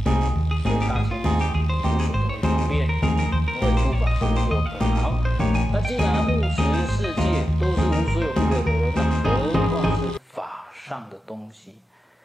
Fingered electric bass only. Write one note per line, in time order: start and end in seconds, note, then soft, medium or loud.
0.06 0.30 C2 medium
0.35 0.59 D#2 medium
0.65 0.89 G#1 medium
0.95 1.07 G#1 medium
1.25 1.48 D#2 medium
1.54 1.78 D#2 loud
1.84 2.08 D#2 medium
2.14 2.26 G#1 medium
2.43 2.67 D#2 medium
2.73 2.97 D#2 loud
3.03 3.26 D#2 medium
3.32 3.44 D#2 medium
3.62 3.86 A#1 medium
3.92 4.15 A#1 loud
4.21 4.45 A#1 medium
4.51 4.63 D#2 medium
4.81 5.04 A#1 medium
5.10 5.34 A#1 loud
5.40 5.64 A#1 medium
5.69 5.81 G#1 medium
5.99 6.23 D#2 medium
6.28 6.52 D#2 medium
6.58 6.82 D#2 medium
6.88 7.00 G#1 medium
7.18 7.42 D#2 medium
7.48 7.71 D#2 loud
7.77 8.01 D#2 medium
8.07 8.19 G#1 medium
8.37 8.60 D#2 medium
8.66 8.90 D#2 loud
8.95 9.19 D#2 medium
9.25 9.36 G#1 medium
9.55 9.66 G#1 loud
9.84 9.95 G#1 medium